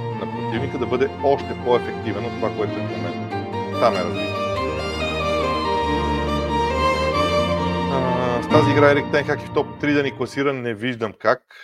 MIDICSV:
0, 0, Header, 1, 5, 480
1, 0, Start_track
1, 0, Key_signature, -2, "major"
1, 0, Tempo, 423729
1, 873, Time_signature, 3, 2, 24, 8
1, 7112, Tempo, 444444
1, 11572, End_track
2, 0, Start_track
2, 0, Title_t, "Violin"
2, 0, Program_c, 0, 40
2, 0, Note_on_c, 0, 82, 53
2, 154, Note_on_c, 0, 81, 63
2, 171, Note_off_c, 0, 82, 0
2, 403, Note_on_c, 0, 82, 77
2, 420, Note_off_c, 0, 81, 0
2, 629, Note_on_c, 0, 77, 66
2, 646, Note_off_c, 0, 82, 0
2, 1352, Note_on_c, 0, 81, 65
2, 1369, Note_off_c, 0, 77, 0
2, 1588, Note_off_c, 0, 81, 0
2, 1595, Note_on_c, 0, 77, 65
2, 1834, Note_off_c, 0, 77, 0
2, 1840, Note_on_c, 0, 79, 71
2, 2309, Note_off_c, 0, 79, 0
2, 2316, Note_on_c, 0, 77, 71
2, 3046, Note_on_c, 0, 75, 73
2, 3063, Note_off_c, 0, 77, 0
2, 3274, Note_on_c, 0, 77, 81
2, 3291, Note_off_c, 0, 75, 0
2, 3512, Note_off_c, 0, 77, 0
2, 3753, Note_on_c, 0, 79, 82
2, 3844, Note_off_c, 0, 79, 0
2, 3993, Note_on_c, 0, 82, 83
2, 4084, Note_off_c, 0, 82, 0
2, 4223, Note_on_c, 0, 86, 104
2, 4450, Note_off_c, 0, 86, 0
2, 4456, Note_on_c, 0, 89, 91
2, 4547, Note_off_c, 0, 89, 0
2, 4693, Note_on_c, 0, 87, 94
2, 4918, Note_off_c, 0, 87, 0
2, 4925, Note_on_c, 0, 86, 96
2, 5016, Note_off_c, 0, 86, 0
2, 5166, Note_on_c, 0, 84, 113
2, 5256, Note_off_c, 0, 84, 0
2, 5407, Note_on_c, 0, 89, 90
2, 5663, Note_on_c, 0, 87, 97
2, 5680, Note_off_c, 0, 89, 0
2, 5896, Note_on_c, 0, 86, 101
2, 5913, Note_off_c, 0, 87, 0
2, 6157, Note_on_c, 0, 84, 116
2, 6174, Note_off_c, 0, 86, 0
2, 6390, Note_on_c, 0, 82, 107
2, 6407, Note_off_c, 0, 84, 0
2, 7106, Note_off_c, 0, 82, 0
2, 7113, Note_on_c, 0, 86, 114
2, 7199, Note_off_c, 0, 86, 0
2, 7342, Note_on_c, 0, 82, 101
2, 7573, Note_off_c, 0, 82, 0
2, 7582, Note_on_c, 0, 84, 119
2, 8032, Note_off_c, 0, 84, 0
2, 8039, Note_on_c, 0, 86, 96
2, 8453, Note_on_c, 0, 84, 77
2, 8469, Note_off_c, 0, 86, 0
2, 8526, Note_on_c, 0, 82, 97
2, 8542, Note_off_c, 0, 84, 0
2, 9010, Note_on_c, 0, 81, 97
2, 9026, Note_off_c, 0, 82, 0
2, 9502, Note_off_c, 0, 81, 0
2, 9508, Note_on_c, 0, 82, 107
2, 9779, Note_off_c, 0, 82, 0
2, 11572, End_track
3, 0, Start_track
3, 0, Title_t, "Violin"
3, 0, Program_c, 1, 40
3, 0, Note_on_c, 1, 70, 57
3, 143, Note_on_c, 1, 69, 56
3, 160, Note_off_c, 1, 70, 0
3, 373, Note_on_c, 1, 70, 55
3, 390, Note_off_c, 1, 69, 0
3, 610, Note_off_c, 1, 70, 0
3, 617, Note_on_c, 1, 65, 53
3, 1334, Note_off_c, 1, 65, 0
3, 1343, Note_on_c, 1, 69, 63
3, 1434, Note_off_c, 1, 69, 0
3, 1580, Note_on_c, 1, 65, 61
3, 1671, Note_off_c, 1, 65, 0
3, 1829, Note_on_c, 1, 67, 63
3, 2306, Note_off_c, 1, 67, 0
3, 2315, Note_on_c, 1, 65, 75
3, 3016, Note_off_c, 1, 65, 0
3, 3023, Note_on_c, 1, 63, 69
3, 3260, Note_off_c, 1, 63, 0
3, 3266, Note_on_c, 1, 65, 74
3, 3503, Note_off_c, 1, 65, 0
3, 3745, Note_on_c, 1, 67, 77
3, 3836, Note_off_c, 1, 67, 0
3, 3995, Note_on_c, 1, 70, 72
3, 4227, Note_off_c, 1, 70, 0
3, 4234, Note_on_c, 1, 74, 86
3, 4325, Note_off_c, 1, 74, 0
3, 4467, Note_on_c, 1, 77, 88
3, 4558, Note_off_c, 1, 77, 0
3, 4708, Note_on_c, 1, 75, 77
3, 4928, Note_off_c, 1, 75, 0
3, 4935, Note_on_c, 1, 74, 91
3, 5172, Note_off_c, 1, 74, 0
3, 5185, Note_on_c, 1, 72, 87
3, 5431, Note_on_c, 1, 77, 86
3, 5448, Note_off_c, 1, 72, 0
3, 5669, Note_on_c, 1, 75, 87
3, 5686, Note_off_c, 1, 77, 0
3, 5905, Note_off_c, 1, 75, 0
3, 5912, Note_on_c, 1, 74, 103
3, 6140, Note_off_c, 1, 74, 0
3, 6147, Note_on_c, 1, 72, 95
3, 6237, Note_off_c, 1, 72, 0
3, 6379, Note_on_c, 1, 70, 98
3, 7102, Note_on_c, 1, 74, 94
3, 7119, Note_off_c, 1, 70, 0
3, 7340, Note_off_c, 1, 74, 0
3, 7346, Note_on_c, 1, 70, 102
3, 7570, Note_on_c, 1, 72, 108
3, 7586, Note_off_c, 1, 70, 0
3, 8041, Note_off_c, 1, 72, 0
3, 8047, Note_on_c, 1, 74, 107
3, 8514, Note_off_c, 1, 74, 0
3, 8529, Note_on_c, 1, 70, 79
3, 9003, Note_off_c, 1, 70, 0
3, 9015, Note_on_c, 1, 69, 77
3, 9492, Note_off_c, 1, 69, 0
3, 9499, Note_on_c, 1, 70, 84
3, 9774, Note_off_c, 1, 70, 0
3, 11572, End_track
4, 0, Start_track
4, 0, Title_t, "Viola"
4, 0, Program_c, 2, 41
4, 0, Note_on_c, 2, 58, 64
4, 153, Note_off_c, 2, 58, 0
4, 158, Note_on_c, 2, 57, 49
4, 383, Note_off_c, 2, 57, 0
4, 390, Note_on_c, 2, 58, 62
4, 620, Note_off_c, 2, 58, 0
4, 626, Note_on_c, 2, 53, 55
4, 717, Note_off_c, 2, 53, 0
4, 867, Note_on_c, 2, 48, 48
4, 990, Note_on_c, 2, 53, 40
4, 1007, Note_off_c, 2, 48, 0
4, 1114, Note_on_c, 2, 57, 51
4, 1131, Note_off_c, 2, 53, 0
4, 1235, Note_on_c, 2, 53, 41
4, 1252, Note_off_c, 2, 57, 0
4, 1350, Note_on_c, 2, 48, 49
4, 1367, Note_off_c, 2, 53, 0
4, 1474, Note_on_c, 2, 53, 49
4, 1491, Note_off_c, 2, 48, 0
4, 1596, Note_on_c, 2, 57, 42
4, 1613, Note_off_c, 2, 53, 0
4, 1723, Note_on_c, 2, 53, 49
4, 1740, Note_off_c, 2, 57, 0
4, 1845, Note_on_c, 2, 48, 52
4, 1862, Note_off_c, 2, 53, 0
4, 1968, Note_on_c, 2, 53, 45
4, 1985, Note_off_c, 2, 48, 0
4, 2081, Note_on_c, 2, 57, 55
4, 2098, Note_off_c, 2, 53, 0
4, 2206, Note_on_c, 2, 53, 48
4, 2223, Note_off_c, 2, 57, 0
4, 2310, Note_off_c, 2, 53, 0
4, 2316, Note_on_c, 2, 48, 58
4, 2438, Note_on_c, 2, 53, 50
4, 2455, Note_off_c, 2, 48, 0
4, 2563, Note_on_c, 2, 57, 59
4, 2580, Note_off_c, 2, 53, 0
4, 2688, Note_on_c, 2, 60, 50
4, 2705, Note_off_c, 2, 57, 0
4, 2804, Note_on_c, 2, 57, 56
4, 2821, Note_off_c, 2, 60, 0
4, 2923, Note_on_c, 2, 53, 52
4, 2940, Note_off_c, 2, 57, 0
4, 3036, Note_on_c, 2, 48, 54
4, 3053, Note_off_c, 2, 53, 0
4, 3159, Note_on_c, 2, 53, 59
4, 3176, Note_off_c, 2, 48, 0
4, 3276, Note_on_c, 2, 57, 58
4, 3293, Note_off_c, 2, 53, 0
4, 3392, Note_on_c, 2, 60, 53
4, 3409, Note_off_c, 2, 57, 0
4, 3518, Note_on_c, 2, 57, 55
4, 3535, Note_off_c, 2, 60, 0
4, 3640, Note_on_c, 2, 53, 49
4, 3657, Note_off_c, 2, 57, 0
4, 3747, Note_off_c, 2, 53, 0
4, 3753, Note_on_c, 2, 50, 64
4, 3877, Note_on_c, 2, 55, 59
4, 3894, Note_off_c, 2, 50, 0
4, 3996, Note_on_c, 2, 58, 63
4, 4013, Note_off_c, 2, 55, 0
4, 4109, Note_on_c, 2, 55, 56
4, 4126, Note_off_c, 2, 58, 0
4, 4239, Note_on_c, 2, 50, 70
4, 4256, Note_off_c, 2, 55, 0
4, 4356, Note_on_c, 2, 55, 60
4, 4373, Note_off_c, 2, 50, 0
4, 4472, Note_on_c, 2, 58, 60
4, 4489, Note_off_c, 2, 55, 0
4, 4584, Note_on_c, 2, 55, 69
4, 4601, Note_off_c, 2, 58, 0
4, 4705, Note_on_c, 2, 50, 65
4, 4722, Note_off_c, 2, 55, 0
4, 4829, Note_on_c, 2, 55, 54
4, 4846, Note_off_c, 2, 50, 0
4, 4942, Note_on_c, 2, 58, 66
4, 4959, Note_off_c, 2, 55, 0
4, 5063, Note_on_c, 2, 55, 65
4, 5080, Note_off_c, 2, 58, 0
4, 5181, Note_off_c, 2, 55, 0
4, 5192, Note_on_c, 2, 48, 87
4, 5303, Note_on_c, 2, 51, 69
4, 5320, Note_off_c, 2, 48, 0
4, 5428, Note_on_c, 2, 55, 70
4, 5445, Note_off_c, 2, 51, 0
4, 5550, Note_on_c, 2, 51, 73
4, 5567, Note_off_c, 2, 55, 0
4, 5676, Note_on_c, 2, 48, 76
4, 5693, Note_off_c, 2, 51, 0
4, 5791, Note_on_c, 2, 51, 67
4, 5808, Note_off_c, 2, 48, 0
4, 5910, Note_on_c, 2, 55, 64
4, 5927, Note_off_c, 2, 51, 0
4, 6028, Note_on_c, 2, 51, 80
4, 6045, Note_off_c, 2, 55, 0
4, 6148, Note_on_c, 2, 48, 73
4, 6165, Note_off_c, 2, 51, 0
4, 6274, Note_on_c, 2, 51, 70
4, 6291, Note_off_c, 2, 48, 0
4, 6395, Note_on_c, 2, 55, 73
4, 6412, Note_off_c, 2, 51, 0
4, 6517, Note_on_c, 2, 51, 68
4, 6534, Note_off_c, 2, 55, 0
4, 6628, Note_off_c, 2, 51, 0
4, 6635, Note_on_c, 2, 50, 95
4, 6758, Note_on_c, 2, 53, 70
4, 6775, Note_off_c, 2, 50, 0
4, 6877, Note_on_c, 2, 50, 88
4, 6894, Note_off_c, 2, 53, 0
4, 6997, Note_on_c, 2, 53, 69
4, 7014, Note_off_c, 2, 50, 0
4, 7115, Note_on_c, 2, 50, 78
4, 7132, Note_off_c, 2, 53, 0
4, 7232, Note_on_c, 2, 53, 71
4, 7249, Note_off_c, 2, 50, 0
4, 7346, Note_on_c, 2, 50, 70
4, 7362, Note_off_c, 2, 53, 0
4, 7467, Note_on_c, 2, 53, 76
4, 7484, Note_off_c, 2, 50, 0
4, 7582, Note_off_c, 2, 53, 0
4, 7586, Note_on_c, 2, 48, 67
4, 7695, Note_on_c, 2, 51, 69
4, 7711, Note_off_c, 2, 48, 0
4, 7813, Note_on_c, 2, 55, 74
4, 7829, Note_off_c, 2, 51, 0
4, 7939, Note_on_c, 2, 51, 64
4, 7955, Note_off_c, 2, 55, 0
4, 8043, Note_off_c, 2, 51, 0
4, 8049, Note_on_c, 2, 50, 92
4, 8170, Note_on_c, 2, 53, 60
4, 8186, Note_off_c, 2, 50, 0
4, 8291, Note_on_c, 2, 58, 73
4, 8307, Note_off_c, 2, 53, 0
4, 8405, Note_on_c, 2, 53, 66
4, 8421, Note_off_c, 2, 58, 0
4, 8523, Note_on_c, 2, 50, 71
4, 8539, Note_off_c, 2, 53, 0
4, 8642, Note_on_c, 2, 53, 61
4, 8658, Note_off_c, 2, 50, 0
4, 8763, Note_on_c, 2, 58, 65
4, 8779, Note_off_c, 2, 53, 0
4, 8890, Note_on_c, 2, 53, 62
4, 8906, Note_off_c, 2, 58, 0
4, 9011, Note_off_c, 2, 53, 0
4, 9017, Note_on_c, 2, 53, 64
4, 9141, Note_on_c, 2, 57, 59
4, 9157, Note_off_c, 2, 53, 0
4, 9267, Note_on_c, 2, 60, 68
4, 9283, Note_off_c, 2, 57, 0
4, 9393, Note_on_c, 2, 63, 61
4, 9409, Note_off_c, 2, 60, 0
4, 9505, Note_off_c, 2, 63, 0
4, 9512, Note_on_c, 2, 62, 86
4, 9780, Note_off_c, 2, 62, 0
4, 11572, End_track
5, 0, Start_track
5, 0, Title_t, "Cello"
5, 0, Program_c, 3, 42
5, 0, Note_on_c, 3, 46, 60
5, 153, Note_on_c, 3, 45, 58
5, 170, Note_off_c, 3, 46, 0
5, 397, Note_on_c, 3, 46, 64
5, 414, Note_off_c, 3, 45, 0
5, 627, Note_on_c, 3, 41, 61
5, 644, Note_off_c, 3, 46, 0
5, 866, Note_off_c, 3, 41, 0
5, 873, Note_on_c, 3, 41, 53
5, 2318, Note_on_c, 3, 45, 65
5, 2335, Note_off_c, 3, 41, 0
5, 3755, Note_on_c, 3, 43, 64
5, 3772, Note_off_c, 3, 45, 0
5, 5165, Note_off_c, 3, 43, 0
5, 5172, Note_on_c, 3, 39, 84
5, 6595, Note_off_c, 3, 39, 0
5, 6623, Note_on_c, 3, 38, 79
5, 7571, Note_on_c, 3, 39, 90
5, 7588, Note_off_c, 3, 38, 0
5, 8045, Note_on_c, 3, 41, 83
5, 8061, Note_off_c, 3, 39, 0
5, 9278, Note_off_c, 3, 41, 0
5, 9515, Note_on_c, 3, 46, 100
5, 9782, Note_off_c, 3, 46, 0
5, 11572, End_track
0, 0, End_of_file